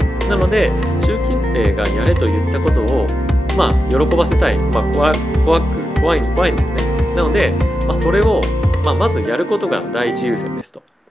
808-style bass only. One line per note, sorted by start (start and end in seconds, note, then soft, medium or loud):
0.00 0.40 A#1 loud
0.41 0.84 A#1 loud
0.82 1.02 F2 loud
1.03 1.62 A#1 loud
1.65 2.04 A#1 loud
2.06 2.65 F2 loud
2.67 3.26 C2 loud
3.29 3.68 C2 loud
3.70 4.29 C2 loud
4.32 5.30 C2 loud
5.34 5.74 C2 loud
5.96 6.55 A#1 loud
6.58 6.97 A#1 loud
6.99 7.41 A#1 loud
7.40 7.59 F2 loud
7.60 8.20 A#1 loud
8.22 8.62 A#1 loud
8.63 9.22 F2 loud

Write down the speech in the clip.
なので習近平がやれと言ったことをまあ喜ばせたい、まあ、怖怖く怖い怖いんですよね。なので、まあ、それを、まあ、まずやることが第一優先ですと。